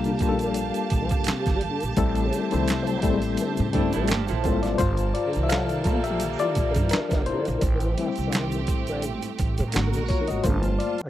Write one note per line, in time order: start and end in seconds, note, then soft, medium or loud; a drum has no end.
0.00 0.21 C2 medium
0.00 0.21 G3 loud
0.00 0.21 A#3 medium
0.00 1.95 A#3 medium
0.00 0.22 D4 medium
0.00 0.22 F4 loud
0.00 4.05 G4 medium
0.00 0.29 A4 loud
0.00 0.13 A#4 loud
0.00 1.95 F5 medium
0.00 4.76 A5 medium
0.04 closed hi-hat soft
0.04 shaker soft
0.19 0.69 A#1 medium
0.19 1.38 G3 medium
0.19 1.39 A#3 medium
0.19 1.39 D4 medium
0.19 1.39 F4 medium
0.19 0.29 G4 medium
0.19 kick loud
0.19 closed hi-hat medium
0.19 shaker soft
0.29 1.43 A4 medium
0.39 closed hi-hat soft
0.39 shaker soft
0.54 closed hi-hat medium
0.54 shaker medium
0.74 closed hi-hat soft
0.74 shaker soft
0.90 1.09 A#1 medium
0.90 kick medium
0.90 closed hi-hat medium
0.90 shaker soft
1.09 1.26 G2 loud
1.09 kick medium
1.09 closed hi-hat medium
1.09 shaker medium
1.24 finger snap medium
1.24 muted upright bass stroke soft
1.24 closed hi-hat medium
1.24 shaker medium
1.28 snare loud
1.28 clap loud
1.46 1.61 G1 medium
1.46 kick loud
1.46 snare soft
1.46 closed hi-hat medium
1.46 shaker soft
1.61 closed hi-hat medium
1.80 1.96 A#1 medium
1.80 closed hi-hat soft
1.80 shaker soft
1.97 2.29 A1 loud
1.97 2.42 G3 loud
1.97 2.42 A3 medium
1.97 2.42 C4 medium
1.97 2.42 E4 medium
1.97 2.42 A4 loud
1.97 4.07 C5 medium
1.97 4.07 E5 medium
1.97 kick loud
1.97 closed hi-hat medium
1.97 shaker medium
2.15 closed hi-hat soft
2.15 shaker soft
2.33 closed hi-hat medium
2.33 shaker medium
2.51 2.98 C2 medium
2.51 2.95 G3 medium
2.51 2.95 A3 medium
2.51 2.95 C4 medium
2.51 2.95 E4 medium
2.51 2.95 C5 medium
2.51 closed hi-hat soft
2.51 shaker soft
2.68 finger snap medium
2.68 snare loud
2.68 clap medium
2.68 closed hi-hat medium
2.68 shaker medium
2.87 closed hi-hat soft
2.87 shaker soft
3.02 3.35 A1 medium
3.02 3.63 G3 medium
3.02 3.63 A3 medium
3.02 3.11 A#3 medium
3.02 3.63 E4 medium
3.02 3.64 A4 medium
3.02 kick medium
3.02 closed hi-hat medium
3.02 shaker medium
3.10 3.66 C4 medium
3.22 closed hi-hat soft
3.22 shaker soft
3.37 closed hi-hat medium
3.37 shaker medium
3.57 3.73 A2 medium
3.57 closed hi-hat medium
3.57 shaker soft
3.73 3.92 G2 medium
3.73 4.09 G3 medium
3.73 4.09 A3 medium
3.73 3.93 A3 medium
3.73 4.09 C4 medium
3.73 3.93 D4 medium
3.73 4.09 E4 medium
3.73 4.10 A4 medium
3.73 kick medium
3.73 closed hi-hat medium
3.93 4.08 A1 medium
3.93 4.09 A3 medium
3.93 4.09 E4 medium
3.93 closed hi-hat medium
3.93 shaker medium
4.08 4.27 G1 medium
4.08 4.79 F3 medium
4.08 4.79 A#3 medium
4.08 4.28 D4 medium
4.08 4.28 G4 medium
4.08 4.79 C5 medium
4.08 finger snap medium
4.08 closed hi-hat medium
4.08 shaker medium
4.12 snare loud
4.12 clap medium
4.28 4.44 A#1 medium
4.28 4.77 E4 medium
4.28 4.77 A4 medium
4.28 closed hi-hat medium
4.28 shaker soft
4.43 4.76 G#1 medium
4.43 4.74 G3 medium
4.43 4.74 A#3 medium
4.43 4.75 C4 medium
4.43 4.54 E4 medium
4.43 4.64 F4 medium
4.43 4.75 A4 medium
4.43 4.52 C5 medium
4.43 kick medium
4.43 closed hi-hat medium
4.43 shaker soft
4.63 4.79 F4 medium
4.63 4.78 D5 medium
4.63 snare soft
4.63 closed hi-hat soft
4.63 shaker soft
4.78 5.11 G1 loud
4.78 7.59 F3 medium
4.78 7.59 G3 medium
4.78 7.59 A#3 medium
4.78 5.13 F4 medium
4.78 5.15 C5 medium
4.78 7.59 A5 medium
4.78 kick loud
4.78 closed hi-hat medium
4.78 shaker medium
4.97 closed hi-hat soft
4.97 shaker soft
5.14 5.43 F4 medium
5.14 5.42 D5 medium
5.14 closed hi-hat medium
5.33 5.86 C2 medium
5.33 closed hi-hat soft
5.33 shaker soft
5.43 5.50 E5 medium
5.49 5.84 A4 medium
5.49 6.06 F5 loud
5.49 finger snap medium
5.49 snare loud
5.49 clap medium
5.49 closed hi-hat medium
5.49 shaker medium
5.69 closed hi-hat soft
5.69 shaker soft
5.84 6.34 A#1 medium
5.84 7.58 A#3 medium
5.84 6.40 F4 medium
5.84 7.58 A4 medium
5.84 kick medium
5.84 closed hi-hat medium
5.84 shaker soft
6.04 6.39 G4 medium
6.04 6.37 E5 medium
6.04 closed hi-hat soft
6.04 shaker soft
6.20 closed hi-hat medium
6.20 shaker medium
6.39 6.89 F4 medium
6.39 6.93 D5 loud
6.39 closed hi-hat soft
6.39 shaker soft
6.55 6.74 A#1 medium
6.55 kick medium
6.55 closed hi-hat medium
6.55 shaker soft
6.74 6.90 G2 medium
6.74 kick medium
6.74 closed hi-hat medium
6.74 shaker medium
6.89 7.25 D4 medium
6.89 7.24 A#4 medium
6.89 finger snap medium
6.89 closed hi-hat medium
6.89 shaker medium
6.93 muted upright bass stroke soft
6.93 snare loud
6.93 clap loud
7.11 7.26 G1 medium
7.11 kick loud
7.11 snare soft
7.11 closed hi-hat medium
7.11 shaker soft
7.26 7.97 E4 medium
7.26 8.64 C5 medium
7.26 closed hi-hat medium
7.45 7.61 A#1 medium
7.45 closed hi-hat soft
7.45 shaker soft
7.61 7.94 A1 loud
7.61 9.71 A3 medium
7.61 9.72 C4 medium
7.61 9.72 G4 medium
7.61 kick loud
7.61 closed hi-hat medium
7.61 shaker medium
7.80 closed hi-hat medium
7.80 shaker soft
7.97 8.46 G3 medium
7.97 8.46 C4 medium
7.97 8.46 E4 medium
7.97 closed hi-hat medium
8.16 8.69 C2 medium
8.16 closed hi-hat soft
8.16 shaker soft
8.32 finger snap medium
8.32 snare loud
8.32 clap medium
8.32 closed hi-hat medium
8.32 shaker medium
8.51 closed hi-hat soft
8.51 shaker soft
8.67 9.17 A1 medium
8.67 kick medium
8.67 closed hi-hat medium
8.67 shaker soft
8.87 closed hi-hat soft
8.87 shaker soft
9.02 closed hi-hat medium
9.02 shaker medium
9.22 closed hi-hat medium
9.22 shaker soft
9.39 9.57 A1 medium
9.39 kick medium
9.39 closed hi-hat medium
9.39 shaker soft
9.58 9.73 A2 loud
9.58 closed hi-hat medium
9.58 shaker medium
9.72 9.92 G#1 loud
9.72 10.43 G#3 medium
9.72 10.22 A#3 medium
9.72 10.22 B3 soft
9.72 10.43 F#4 medium
9.72 10.23 F#4 medium
9.72 10.43 A#4 medium
9.72 finger snap medium
9.72 closed hi-hat medium
9.72 shaker medium
9.76 snare loud
9.76 clap loud
9.93 10.09 A#1 medium
9.93 snare soft
9.93 closed hi-hat medium
9.93 shaker soft
10.08 10.28 F4 medium
10.08 10.29 C#5 medium
10.08 kick medium
10.08 closed hi-hat medium
10.27 10.44 G#1 medium
10.27 10.44 F#4 medium
10.27 10.45 D#5 medium
10.27 closed hi-hat medium
10.27 shaker soft
10.44 10.76 G1 loud
10.44 11.02 G3 medium
10.44 11.02 A3 medium
10.44 11.02 A#3 soft
10.44 11.02 F4 medium
10.44 10.78 F4 medium
10.44 10.77 C5 medium
10.44 11.02 A5 medium
10.44 kick loud
10.44 closed hi-hat medium
10.44 shaker medium
10.63 closed hi-hat soft
10.63 shaker soft
10.79 11.02 F4 medium
10.79 11.02 D5 medium
10.79 closed hi-hat medium
10.98 closed hi-hat soft